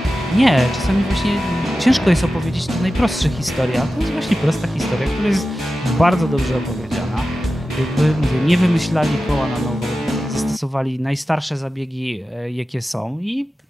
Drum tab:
HH |o-o-o-o-o-o-----|x-x-x-x-x-x-x-x-|x-x-x-x-x-x-x-x-|x-x-x-x-x-x-x-x-|
SD |----o-------o---|----o-------o---|----o-------o---|----o-------o---|
T1 |-------------o--|----------------|----------------|----------------|
T2 |--------------o-|----------------|----------------|----------------|
FT |---------------o|----------------|----------------|----------------|
BD |o-----o-o-------|o-----o-o-----o-|------o---------|o-----o-o-----o-|

HH |x-x-x-x-x-x-x-x-|
SD |----o-------o---|
T1 |----------------|
T2 |----------------|
FT |----------------|
BD |------o---------|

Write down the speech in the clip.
nie, czasami właśnie ciężko jest opowiedzieć te najprostsze historie, a to jest właśnie prosta historia, która jest bardzo dobrze opowiedziana. Jakby mówię, nie wymyślali koła na nowo, zastosowali najstarsze zabiegi, e, jakie są i